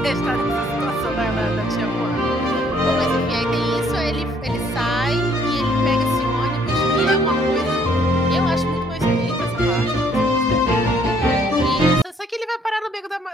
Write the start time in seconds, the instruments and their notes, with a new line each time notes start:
Already playing: double bass section A#1, timpani A#2, cello section A#2, french horn section F3 D4, viola section G3 D4, violin section D4 A#4, clarinet F4, flute D6
0.22 violin section D#5, cor anglais D#5
0.31 cor anglais D5, violin section D5
0.49 double bass section D2, cello section D3, violin section A#3 A#4 F5, clarinet D4, cor anglais F5
0.78 cor anglais D#5, violin section D#5
0.87 cor anglais D5, violin section D5
1.05 double bass section A1, cello section A2, viola section F3 F4, violin section C4 A4 C5, french horn section D#4, clarinet D#4, cor anglais C5, flute D#6
1.24 viola section D#3
1.43 viola section F3
1.61 double bass section A#1, cello section A#2, viola section F3 A#3, violin section D4 G4, french horn section D4, clarinet F4, flute D6
1.79 violin section D#4
1.97 violin section D4
2.16 cello section D#2, double bass section D#2, french horn section G3 C4, violin section C4 G4, viola section C4, cor anglais G4, clarinet G4, flute C6
2.44 cor anglais D5, violin section D5
2.53 cor anglais C5, violin section C5
2.72 double bass section F1, cello section F2, viola section D#3 C4, french horn section A3 C4, violin section C4 F4 D#5, clarinet A4, cor anglais D#5, flute C6
3.02 violin section D5, cor anglais D5
3.10 cor anglais C5, violin section C5
3.29 double bass section A#1, cello section A#2, viola section D3 D4, violin section A#3 F4 A#4, french horn section A#3 D4, clarinet A#4, cor anglais A#4, flute D6
3.88 double bass section D2, cello section D3
4.47 double bass section A#1, timpani A#2, cello section A#2, french horn section A#3, viola section D4 F4, violin section A#4, flute A#5
4.76 french horn section D#4, violin section D#5, flute D#6
4.85 french horn section D4, violin section D5, flute D6
5.04 viola section D4 F4, french horn section F4, violin section F5, flute F6
5.32 french horn section D#4, violin section D#5, flute D#6
5.41 french horn section D4, violin section D5, flute D6
5.59 double bass section A1, cello section A2, french horn section C4, viola section D#4 F4, violin section C5, flute C6
6.14 double bass section A#1, cello section A#2, viola section D4 F4
6.69 cello section D#2, double bass section D#2, viola section C4 G4, french horn section D#4, violin section D#5, flute D#6
6.98 french horn section F4, violin section F5, flute F6
7.07 french horn section G4, violin section G5, flute G6
7.26 viola section C4 G4, french horn section C4, violin section C5, flute C6
7.55 french horn section D4, viola section A4, violin section D5, flute D6
7.65 french horn section D#4, violin section D#5, flute D#6
7.84 double bass section F1, timpani F2, cello section F2, viola section C4 A#4, french horn section C4, violin section C5, flute C6
8.42 viola section C4 A4
9.01 double bass section A#1, timpani A#2, cello section A#2, viola section F3 A#3, french horn section A#3, violin section A#4, flute A#5
9.29 french horn section D#4, violin section D#5, flute D#6
9.39 double bass section A#1, cello section A#2, viola section D4 F4, french horn section D4, violin section D5, flute D6
9.58 double bass section A#1, cello section A#2, viola section F3 A#3, french horn section F4, violin section F5, flute F6
9.76 double bass section A#1, cello section A#2, viola section A#3 D4
9.86 french horn section D#4, violin section D#5, flute D#6
9.94 double bass section A#1, cello section A#2, viola section D4 F4, french horn section D4, violin section D5, flute D6
10.13 double bass section A1, cello section A2, viola section A3 C4, french horn section C4, violin section C5, flute C6
10.49 double bass section A1, cello section A2, viola section D#4 F4
10.67 double bass section A#1, cello section A#2, viola section F3 A#3, french horn section A3, violin section A4, flute A5
10.85 double bass section A#1, cello section A#2, french horn section A#3, viola section A#3 D4, violin section A#4, flute A#5
11.03 double bass section A#1, cello section A#2, french horn section A3, viola section D4 F4, violin section A4, flute A5
11.22 cello section D#2, double bass section D#2, viola section D#3 C4, french horn section G3, violin section G4, flute G5
11.50 french horn section D4, violin section D5, flute D6
11.59 double bass section D#2, cello section D#2, viola section C4 G4, french horn section C4, violin section C5, flute C6
11.78 double bass section F1, cello section F2, viola section F3 D#4, french horn section D#4, violin section D#5, flute D#6
11.97 double bass section F1, cello section F2, viola section A3 F4